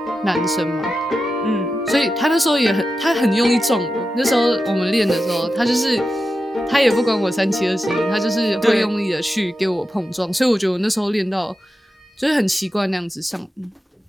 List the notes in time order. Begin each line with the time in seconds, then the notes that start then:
Already playing: D#4 C5
0.07 D#4 F4 C5
0.35 D#4 F4 A#4 C5
0.83 D#4 F4 C5
1.11 D4 F4 G4 A#4 D5
1.88 D4 F4 G4 A#4 F5
2.65 D4 F4 G4 A#4 G5
2.69 A#4
3.14 D4 F4 A#4
3.43 D4 F4 G4 A#4 F#5
3.62 F5
3.94 D4 F4 A#4
4.24 D#4 F4 G4 A#4 E5
4.29 G4
4.45 D#5
5.08 D#4 F4 G4 A#4 C5
5.66 A#4
5.97 D#4 F4 G4 A#4
6.55 D#4 F4 A#4
6.72 G#4
6.90 D#4 F4 G4 A#4
7.51 D#4 F4 A#4
7.83 G4 A#4
7.89 D#4 D#5
7.94 F4 A#4